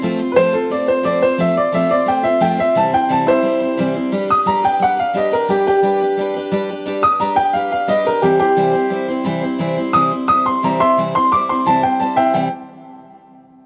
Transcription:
X:1
M:4/4
L:1/8
Q:1/4=175
K:C
V:1 name="Upright piano"
z2 [Bc] A d c d c | e d e d g e g e | a g a [Ec]4 z | z _e' _b g ^f =f _e _B |
G G4 z3 | z _e' _b g f f _e _B | G G4 z3 | z2 _e' z e' c' _b [=ec'] |
z c' d' c' a g a [eg] | g z6 z |]
V:2 name="Steel-string acoustic guitar"
[F,A,CFc] [CFc] [F,A,CFc] [CFc] [A,CFc] [CFc] [F,A,CFc] [CFc] | [F,A,CFc] [CFc] [F,A,CFc] [CFc] [A,CFc] [CFc] [F,A,CFc] [CFc] | [C,E,G,CEc] [G,CEc] [C,E,G,CEc] [G,CEc] [G,CEc] [G,CEc] [C,E,G,CEc] [G,CEc] | [G,DGB] [DGB] [G,DGB] [DGB] [G,DGB] [DGB] [G,DGB] [DGB] |
[G,DGB] [DGB] [G,DGB] [DGB] [G,DGB] [DGB] [G,DGB] [DGB] | [G,DGB] [DGB] [G,DGB] [GB] [G,DGB] [DGB] [G,DGB] [DGB] | [C,E,G,CEc] [G,CEc] [C,E,G,CEc] [G,CEc] [G,CEc] [G,CEc] [C,E,G,CEc] [G,CEc] | [C,E,G,CEc] [G,CEc] [C,E,G,CEc] [G,CEc] [G,CEc] [G,CEc] [C,E,G,CEc] [CEc] |
[C,E,G,CEc] [G,CEc] [G,CEc] [G,CEc] [C,E,G,CEc] [G,CEc] [G,CEc] [G,CEc] | [C,E,G,CEc] z6 z |]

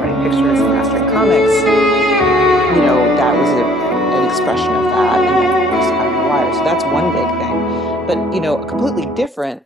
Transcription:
X:1
M:4/4
L:1/8
Q:1/4=50
K:A
V:1 name="Cello"
C2 A G F D E F | F2 E4 z2 |]
V:2 name="Grand piano"
C,, [A,CE] [A,CE] [A,CE] D,, [F,B,D] [F,B,D] [F,B,D] | E,, [A,C] [A,C] [A,C] E,, [G,B,E] [G,B,E] [G,B,E] |]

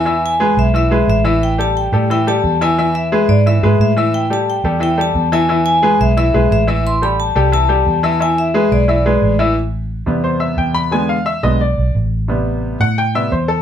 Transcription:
X:1
M:4/4
L:1/8
Q:1/4=177
K:Am
V:1 name="Vibraphone"
^g g2 e e2 e2 | g a g2 g a2 ^g- | ^g e2 d e2 e2 | g a g2 g a2 ^g- |
^g g2 e e2 e2 | c' b a2 a4 | ^g e2 d4 z | z8 |
z8 | z8 |]
V:2 name="Grand piano"
[E,Ee]2 [^G,^GB]2 [E,Ee] [G,GB]2 [E,Ee]- | [E,Ee] [G,GA]2 [G,GA] [E,Ee] [G,GA]2 [E,Ee] | [E,Ee]2 [^G,^GB]2 [E,Ee] [G,GB]2 [E,Ee]- | [E,Ee] [G,GA]2 [G,GA] [E,Ee] [G,GA]2 [E,Ee] |
[E,Ee]2 [^G,^GB]2 [E,Ee] [G,GB]2 [E,Ee]- | [E,Ee] [G,GA]2 [G,GA] [E,Ee] [G,GA]2 [E,Ee] | [E,Ee]2 [^G,^GB]2 [E,Ee] [G,GB]2 [E,Ee] | z4 c e g b |
^g f e ^d =d2 z2 | z3 ^f g e c A |]
V:3 name="Grand piano" clef=bass
z8 | z8 | z8 | z8 |
z8 | z8 | z8 | z3 [C,G,B,]4- [C,G,B,] |
[D,^G,B,] z2 [D,G,B,] z4 | [C,G,B,]3 z2 [C,G,B,] z2 |]
V:4 name="Fingered electric bass" clef=bass
E,,3 B,,,3 A,,,2- | A,,,3 A,,3 E,,2- | E,,3 ^G,,2 G,, A,,2- | A,,3 E,,3 E,,2- |
E,,3 B,,,2 B,,, A,,,2- | A,,,3 C,,3 E,,2- | E,,3 B,,,3 A,,,2- | A,,,3 E,,3 E,,2- |
E,,3 B,,,2 B,,, A,,,2- | A,,,3 A,,3 E,,2 |]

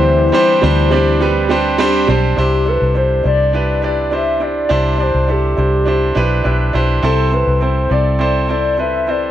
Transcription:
X:1
M:4/4
L:1/16
Q:1/4=103
K:C
V:1 name="Soft synth lead"
c12- c2 z2 | G2 B2 c2 d4 d2 e2 d2- | d2 c2 G8- G2 z2 | A2 B2 c2 d4 d2 e2 d2 |]
V:2 name="Grand piano"
[G,CDGc]2 [G,CDGc]2 [G,CDGc]2 [G,CDGd]2 [G,CDGB]2 [G,CDGc]2 [G,CDGc]2 [G,CDGc]2 | [DEGc]2 [DEGA]2 [DEGc]2 [DEGc]2 [DEGB]2 [DEGd]2 [DEGc]2 [DEGc]2 | [DEGc]2 [DEGd]2 [DEGA]2 [DEGc]2 [DEGc]2 [DEGB]2 [DEGB]2 [DEGc]2 | [CEAc]2 [CEAc]2 [CEAc]2 [CEAd]2 [CEAc]2 [CEAc]2 [CEAB]2 [CEAc]2 |]
V:3 name="Grand piano" clef=bass
D,4 z12 | C,6 z8 z2 | C,6 z8 z2 | C,6 z8 z2 |]
V:4 name="French horn section"
[E,E]8- [E,E]2 z2 [D,D]2 z2 | z16 | z16 | z16 |]
V:5 name="Fingered electric bass" clef=bass
D,,2 z2 D,,8- D,,2 B,,,2 | C,,3 C,,3 C,,8- C,,2 | C,,3 C,,3 C,,4 B,,,2 B,,,2 B,,,2 | C,,3 C,,3 C,,8- C,,2 |]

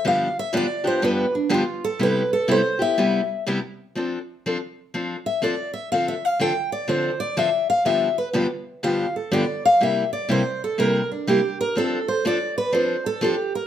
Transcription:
X:1
M:4/4
L:1/8
Q:"Swing" 1/4=123
K:C
V:1 name="Steel-string acoustic guitar"
f e d c B D F A | B A c e3 z2 | [K:F] z4 z e d e | (3f e f g d c d e f |
e =B z2 f A d f | e d c A B D G B | A c d =B c A G _B |]
V:2 name="Steel-string acoustic guitar"
[G,,D,F,B,DG] z [G,,D,F,B,DG] [F,B,DG] [G,,D,F,B,DG] z [G,,D,F,B,DG] z | [C,G,B,EG] z [C,G,B,EG] [B,EG] [C,G,B,EG] z [C,G,B,EG] z | [K:F] [F,CDA] z [F,CDA] z [F,CDA] z [F,CDA] z | [D,F,CDA] z [D,F,CDA] z [D,F,CDA] z [D,F,CDA] z |
[G,,D,F,=B,DG] z [G,,D,F,B,DG] z [G,,D,F,B,DG] z [G,,D,F,B,DG] z | [C,G,B,EG] z [C,G,B,EG] z [C,G,B,EG] z [C,G,B,EG] z | [F,CDA] z [F,CDA] z [F,CDA] z [F,CDA] z |]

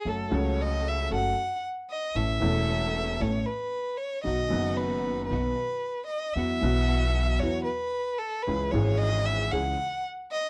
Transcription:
X:1
M:4/4
L:1/8
Q:1/4=114
K:E
V:1 name="Violin"
A c d e f2 z d | e4 c B2 c | d2 B2 B3 d | e4 c B2 A |
B c d e f2 z d |]
V:2 name="String section"
[CFA] [CFA]3 [CFA] z3 | [CEA] [CEA]3 [CEA] z3 | [B,DF] [B,DF]3 [B,DF] z3 | [B,EF] [B,EF]3 [B,EF] z3 |
[CEG] [CEG]3 [CEG] z3 |]
V:3 name="Upright piano" clef=bass
[F,,F,A,CA] [C,,C,F,A,CA]3 [F,,F,A,CA] z3 | [A,,,A,,E,A,CA] [E,,,E,,E,A,CA]3 [A,,,A,,E,A,CA] z3 | [B,,,B,,D,F,B,F] [F,,,F,,D,F,B,F]3 [B,,,B,,D,F,B,F] z3 | [E,,E,F,B,F] [B,,,B,,E,F,B,F]3 [E,,E,F,B,F] z3 |
[C,,C,E,G,CG] [G,,,G,,E,G,CG]3 [C,,C,E,G,CG] z3 |]
V:4 name="Upright bass" clef=bass
F,,, C,,3 F,,, z3 | A,,, E,,,3 A,,, z3 | B,,, F,,,3 B,,, z3 | E,, B,,,3 E,, z3 |
C,, G,,,3 C,, z3 |]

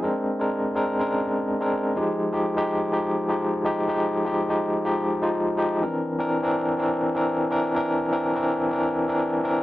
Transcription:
X:1
M:4/4
L:1/16
Q:1/4=124
K:Fdor
V:1 name="Tine electric piano"
[A,CDB]2 z [A,CDB]2 z [A,CDB]2 [A,C_D=DB]4 z [A,CDB]2 z | [F,A,EG]2 z [F,A,EG]2 [F,A,EG]2 z [F,A,EG]2 z [F,A,EG]2 z [F,A,EG]2 | [F,A,EG]2 z [F,A,EG]2 [F,A,EG]2 z [F,A,EG]2 z [F,A,EF]2 z [F,A,EG]2 | [=E,CDB]2 z [E,CDB]2 [E,CDB]2 z [E,CDB]2 z [E,CDB]2 z [E,CDB]2 |
[=E,CDB]2 z [E,CDB]2 [E,CDB]2 z [E,CDB]2 z [E,CDB]2 z [E,CDB]2 |]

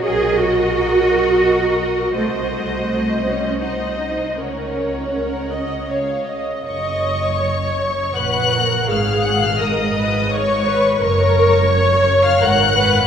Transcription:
X:1
M:3/4
L:1/16
Q:1/4=84
K:F#
V:1 name="Violin section"
f12 | _g8 g4 | f8 e2 z2 | c'8 f'4 |
e'2 f' e' d'4 c'4 | c'6- c' e' f'4 |]
V:2 name="Violin section"
d12 | _e8 e4 | c8 c2 z2 | c8 f4 |
e2 f e d4 c4 | c6- c e f4 |]
V:3 name="Viola section"
A12 | =c8 c4 | A4 A2 d2 c2 d2 | d4 c4 B2 A2 |
G4 A2 B2 c2 B2 | A4 c4 A2 B2 |]
V:4 name="Cello section"
G2 F8- F2 | =A,6 C2 _E4 | C8 z4 | F,,8 A,,4 |
G,,12 | F,,8 G,,4 |]
V:5 name="Double bass section" clef=bass
B,,,12 | =C,,12 | C,,8 C,,2 z2 | F,,,8 A,,,4 |
G,,,12 | F,,,8 G,,,4 |]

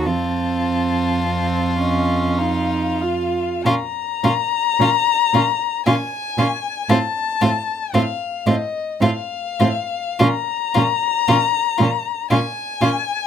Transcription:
X:1
M:3/4
L:1/8
Q:1/4=55
K:Bbm
V:1 name="Violin"
=a3 e f2 | b4 a2 | =a2 f e f2 | b4 a2 |]
V:2 name="Violin"
F6 | F F F F F F | F F F F F F | F F F F F F |]
V:3 name="Viola"
C2 C D E F | D D D D D D | C C C C C C | D D D D D D |]
V:4 name="Cello" clef=bass
F,,6 | B,, B,, B,, B,, B,, B,, | =A,, A,, A,, A,, A,, A,, | B,, B,, B,, B,, B,, B,, |]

